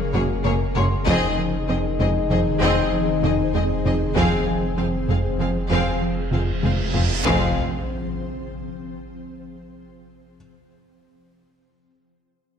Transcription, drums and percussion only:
0.13 taiko mid
0.44 taiko mid
0.75 taiko mid
1.06 taiko
1.99 taiko mid
2.30 taiko mid
3.23 taiko mid
3.54 taiko mid
3.85 taiko mid
4.16 taiko
5.08 taiko mid
5.40 taiko mid
6.32 taiko mid
6.63 taiko mid
6.94 taiko low
7.25 taiko

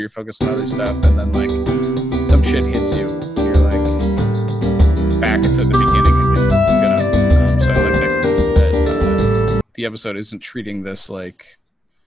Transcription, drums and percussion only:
0.41 pandeiro, surdo
0.57 pandeiro
0.70 pandeiro
0.86 pandeiro, surdo
1.03 pandeiro, surdo
1.20 pandeiro
1.33 pandeiro
1.49 pandeiro, surdo
1.66 pandeiro, surdo
1.83 pandeiro
1.96 pandeiro
2.12 pandeiro, surdo
2.29 pandeiro, surdo
2.46 pandeiro
2.60 pandeiro
2.74 pandeiro, surdo
2.92 pandeiro, surdo
3.08 pandeiro
3.22 pandeiro
3.36 pandeiro, surdo
3.54 pandeiro, surdo
3.71 pandeiro
3.85 pandeiro, surdo
4.00 pandeiro, surdo
4.18 pandeiro, surdo
4.34 pandeiro
4.48 pandeiro
4.62 pandeiro, surdo
4.79 pandeiro, surdo
4.96 pandeiro
5.10 pandeiro
5.25 pandeiro, surdo
5.43 pandeiro, shaker, surdo
5.59 pandeiro, shaker
5.73 pandeiro, shaker
5.88 pandeiro, shaker, surdo
6.05 pandeiro, shaker, surdo
6.22 pandeiro, shaker
6.36 pandeiro
6.50 pandeiro, shaker, surdo
6.67 pandeiro, shaker, surdo
6.84 pandeiro, shaker
6.98 pandeiro, shaker
7.13 pandeiro, shaker, surdo
7.30 pandeiro, shaker, surdo
7.47 pandeiro, shaker
7.61 pandeiro
7.75 pandeiro, shaker, surdo
7.94 pandeiro, shaker, surdo
8.10 pandeiro, shaker
8.22 pandeiro
8.38 pandeiro, shaker, surdo
8.56 pandeiro, shaker, surdo
8.73 pandeiro, shaker
8.86 pandeiro, surdo
9.00 pandeiro, shaker, surdo
9.18 pandeiro, shaker, surdo
9.34 pandeiro, shaker
9.48 pandeiro

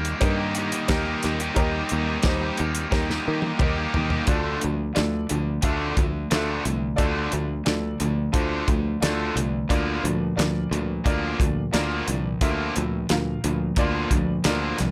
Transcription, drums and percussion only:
0.05 closed hi-hat
0.21 kick, closed hi-hat, cowbell
0.55 closed hi-hat
0.72 closed hi-hat
0.88 kick, snare, closed hi-hat, cowbell
1.23 snare, closed hi-hat
1.40 closed hi-hat
1.56 kick, closed hi-hat, cowbell
1.89 closed hi-hat
2.23 kick, snare, closed hi-hat, cowbell
2.57 closed hi-hat
2.75 closed hi-hat
2.92 kick, snare, cowbell
3.10 snare
3.42 high tom
3.59 kick, mid tom, cowbell
3.94 floor tom
4.10 floor tom
4.27 kick, closed hi-hat
4.61 closed hi-hat
4.96 snare, closed hi-hat
5.29 closed hi-hat
5.62 kick, closed hi-hat
5.97 kick, closed hi-hat
6.31 snare, closed hi-hat
6.65 closed hi-hat
6.98 kick, closed hi-hat
7.32 closed hi-hat
7.66 snare, closed hi-hat
8.00 closed hi-hat
8.34 kick, closed hi-hat
8.68 kick, closed hi-hat
9.03 snare, closed hi-hat
9.37 closed hi-hat
9.70 kick, closed hi-hat
10.05 closed hi-hat
10.39 snare, closed hi-hat
10.73 closed hi-hat
11.06 kick, closed hi-hat
11.40 kick, closed hi-hat
11.74 snare, closed hi-hat
12.08 closed hi-hat
12.41 kick, closed hi-hat
12.76 closed hi-hat
13.09 snare, closed hi-hat
13.44 closed hi-hat
13.76 kick, closed hi-hat
14.11 kick, closed hi-hat
14.44 snare, closed hi-hat
14.78 snare, closed hi-hat

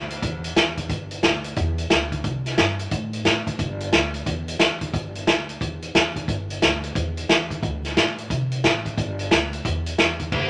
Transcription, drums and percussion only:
0.10 closed hi-hat
0.22 kick, closed hi-hat
0.44 closed hi-hat
0.56 snare, closed hi-hat
0.77 kick, closed hi-hat
0.89 kick, closed hi-hat
1.11 closed hi-hat
1.23 snare, closed hi-hat
1.44 closed hi-hat
1.56 kick, closed hi-hat
1.78 closed hi-hat
1.90 snare, closed hi-hat
2.12 kick, closed hi-hat
2.24 kick, closed hi-hat
2.46 snare, closed hi-hat
2.58 snare, closed hi-hat
2.79 closed hi-hat
2.91 kick, closed hi-hat
3.13 closed hi-hat
3.25 snare, closed hi-hat
3.47 kick, closed hi-hat
3.59 kick, closed hi-hat
3.80 closed hi-hat
3.93 snare, closed hi-hat
4.14 closed hi-hat
4.26 kick, closed hi-hat
4.48 closed hi-hat
4.59 snare, closed hi-hat
4.81 kick, closed hi-hat
4.94 kick, closed hi-hat
5.15 closed hi-hat
5.27 snare, closed hi-hat
5.49 closed hi-hat
5.61 kick, closed hi-hat
5.82 closed hi-hat
5.95 snare, closed hi-hat
6.16 kick, closed hi-hat
6.28 kick, closed hi-hat
6.50 closed hi-hat
6.62 snare, closed hi-hat
6.84 closed hi-hat
6.95 kick, closed hi-hat
7.17 closed hi-hat
7.29 snare, closed hi-hat
7.50 kick, closed hi-hat
7.63 kick, closed hi-hat
7.85 snare, closed hi-hat
7.97 snare, closed hi-hat
8.18 closed hi-hat
8.30 kick, closed hi-hat
8.52 closed hi-hat
8.64 snare, closed hi-hat
8.85 kick, closed hi-hat
8.98 kick, closed hi-hat
9.19 closed hi-hat
9.31 snare, closed hi-hat
9.53 closed hi-hat
9.65 kick, closed hi-hat
9.86 closed hi-hat
9.98 snare, closed hi-hat
10.20 kick, closed hi-hat
10.32 kick, crash

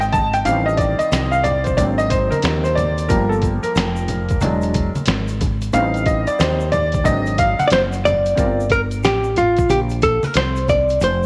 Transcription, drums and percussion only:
0.01 closed hi-hat, shaker
0.13 kick, closed hi-hat, high conga, low conga, shaker
0.33 closed hi-hat, shaker
0.45 closed hi-hat, shaker
0.69 shaker
0.77 kick, closed hi-hat, shaker
0.99 closed hi-hat, shaker
1.12 snare, closed hi-hat, shaker
1.32 shaker
1.44 closed hi-hat, low conga, shaker
1.64 kick, closed hi-hat, shaker
1.77 kick, closed hi-hat, high conga, shaker
1.99 closed hi-hat, shaker
2.10 kick, closed hi-hat, shaker
2.32 closed hi-hat, high conga, shaker
2.42 snare, closed hi-hat, shaker
2.65 closed hi-hat, shaker
2.77 closed hi-hat, high conga, low conga, shaker
2.98 closed hi-hat, shaker
3.09 kick, closed hi-hat, shaker
3.32 shaker
3.42 kick, closed hi-hat, shaker
3.63 closed hi-hat, shaker
3.76 snare, closed hi-hat, shaker
3.96 shaker
4.08 closed hi-hat, low conga, shaker
4.29 kick, closed hi-hat, shaker
4.41 closed hi-hat, high conga, shaker
4.62 closed hi-hat, shaker
4.74 kick, closed hi-hat, shaker
4.95 closed hi-hat, high conga, shaker
5.06 snare, closed hi-hat, shaker
5.28 closed hi-hat, shaker
5.41 kick, closed hi-hat, high conga, low conga, shaker
5.62 closed hi-hat, shaker
5.73 closed hi-hat, shaker
5.94 closed hi-hat, shaker
6.06 kick, closed hi-hat, shaker
6.27 closed hi-hat, shaker
6.40 snare, closed hi-hat, shaker
6.60 shaker
6.72 closed hi-hat, low conga, shaker
6.92 kick, closed hi-hat, shaker
7.05 kick, closed hi-hat, high conga, shaker
7.26 closed hi-hat, shaker
7.38 kick, closed hi-hat, shaker
7.60 closed hi-hat, high conga, shaker
7.70 snare, closed hi-hat, shaker
7.92 closed hi-hat, shaker
8.06 closed hi-hat, high conga, low conga, shaker
8.26 closed hi-hat, shaker
8.37 kick, closed hi-hat, shaker
8.60 shaker
8.70 kick, closed hi-hat, shaker
8.91 closed hi-hat, shaker
9.03 snare, closed hi-hat, shaker
9.24 shaker
9.36 closed hi-hat, low conga, shaker
9.57 kick, closed hi-hat, shaker
9.70 closed hi-hat, high conga, shaker
9.90 closed hi-hat, shaker
10.02 kick, closed hi-hat, shaker
10.23 closed hi-hat, high conga, shaker
10.34 snare, closed hi-hat, shaker
10.56 closed hi-hat, shaker
10.68 kick, closed hi-hat, low conga, shaker
10.89 closed hi-hat, shaker
11.00 closed hi-hat, shaker

